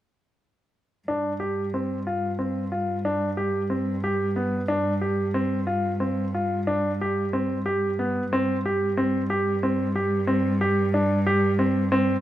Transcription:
1.08 G2 D4
1.40 G4
1.74 C4
2.07 F4
2.39 C4
2.72 F4
3.05 D4
3.37 G4
3.70 C4
4.04 G4
4.36 B3
4.68 D4
5.01 G4
5.34 C4
5.67 F4
6.00 C4
6.34 F4
6.67 D4
7.01 G4
7.33 C4
7.66 G4
7.99 B3
8.31 G2 C4
8.66 G4
8.97 C4
9.30 G4
9.63 C4
9.96 G4
10.27 C4
10.61 G4
10.94 D4
11.27 G4
11.59 C4
11.92 C4

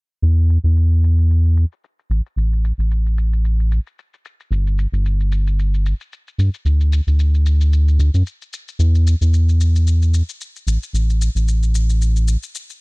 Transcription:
0.22 E2, shaker
0.38 shaker
0.50 shaker
0.64 E2, shaker
0.77 shaker
0.92 shaker
1.04 shaker
1.19 shaker
1.31 shaker
1.45 shaker
1.57 shaker
1.72 shaker
1.84 shaker
1.99 shaker
2.10 A1, shaker
2.26 shaker
2.36 A1, shaker
2.53 shaker
2.64 shaker
2.78 A1, shaker
2.91 shaker
3.06 shaker
3.18 shaker
3.33 shaker
3.45 shaker
3.60 shaker
3.72 shaker
3.87 shaker
3.99 shaker
4.14 shaker
4.25 shaker
4.40 shaker
4.51 G1, shaker
4.67 shaker
4.79 shaker
4.92 G1, shaker
5.06 shaker
5.20 shaker
5.32 shaker
5.47 shaker
5.59 shaker
5.74 shaker
5.86 shaker
6.01 shaker
6.13 shaker
6.28 shaker
6.38 G2, shaker
6.54 shaker
6.65 D2, shaker
6.81 shaker
6.93 shaker
7.07 D2, shaker
7.19 shaker
7.34 shaker
7.46 shaker
7.61 shaker
7.73 shaker
7.88 shaker
7.99 D2, shaker
8.14 F#2, shaker
8.27 shaker
8.42 shaker
8.53 shaker
8.68 shaker
8.79 E2, shaker
8.95 shaker
9.07 shaker
9.21 E2, shaker
9.34 shaker
9.49 shaker
9.61 shaker
9.76 shaker
9.87 shaker
10.02 shaker
10.14 shaker
10.29 shaker
10.41 shaker
10.56 shaker
10.67 A1, shaker
10.83 shaker
10.93 A1, shaker
11.10 shaker
11.22 shaker
11.35 A1, shaker
11.48 shaker
11.63 shaker
11.75 shaker
11.90 shaker
12.02 shaker
12.16 shaker
12.28 shaker
12.43 shaker
12.55 shaker
12.70 shaker

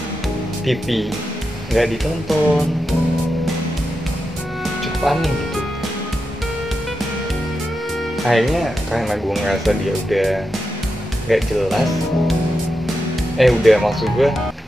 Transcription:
Already playing: D#2 F#3 C#4 D#4 A#4
0.23 G#1 F#3 B3 D#4 G#4, kick, closed hi-hat
0.53 closed hi-hat
0.83 G#1, closed hi-hat
1.12 snare, closed hi-hat
1.41 G#1, kick, closed hi-hat
1.71 G#1, kick, closed hi-hat
2.01 G#1, kick, closed hi-hat
2.30 G#1, snare, closed hi-hat
2.60 E1, closed hi-hat
2.87 F#1 F#3 B3 C#4 A#4, kick, closed hi-hat
2.96 B4
3.18 F#1, closed hi-hat
3.48 snare, closed hi-hat
3.77 F#1, kick, closed hi-hat
4.06 F#1, kick, closed hi-hat
4.36 F#1 F#4, closed hi-hat
4.65 F#1, snare, closed hi-hat
4.95 B1, kick, closed hi-hat
5.23 C#2 E3 G#3 C#4 G#4 A#4, kick, closed hi-hat
5.54 C#2 G#4, closed hi-hat
5.83 snare, closed hi-hat
6.12 C#2, kick, closed hi-hat
6.42 C#2 A#4, kick, closed hi-hat
6.71 C#2, kick, closed hi-hat
6.87 B4
7.01 C#2 A#4, snare, closed hi-hat
7.29 D#2 D#3 A#3 C#4 F#4, kick, closed hi-hat
7.60 A#4, closed hi-hat
7.89 D#2, closed hi-hat
8.18 snare, closed hi-hat
8.48 D#2, kick, closed hi-hat
8.77 D#2, kick, closed hi-hat
9.07 D#2, closed hi-hat
9.36 D#2, snare, closed hi-hat
9.64 G#1 D#3 G#3 B3 F#4, kick, closed hi-hat
9.95 closed hi-hat
10.24 G#1, closed hi-hat
10.54 snare, closed hi-hat
10.83 G#1, kick, closed hi-hat
11.12 G#1, kick, closed hi-hat
11.42 G#1, kick, closed hi-hat
11.71 G#1 F#4 D#5, snare, closed hi-hat
11.86 D#4 B4
12.01 A#1 C#4 A#4, closed hi-hat
12.16 B3 G#4
12.29 B1 D#3 F#3 B3 F#4, kick, closed hi-hat
12.59 B1, closed hi-hat
12.89 snare, closed hi-hat
13.18 B1, kick, closed hi-hat
13.48 B1, kick, snare
13.62 snare
13.77 B1 A#5
13.92 high tom
14.06 B1 G#5, mid tom
14.36 C#2 D#4 F#5, floor tom

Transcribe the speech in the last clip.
TV nggak ditonton cukup aneh gitu akhirnya karena gue ngerasa dia udah nggak jelas eh udah maksud gue